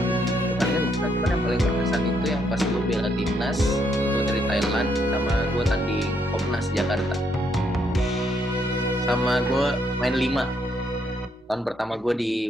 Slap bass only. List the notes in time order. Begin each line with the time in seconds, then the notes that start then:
Already playing: B1
1.27 A#1
1.60 B1
3.27 B1
3.60 C#2
5.31 F1
5.66 F#1
7.56 A#1
7.96 B1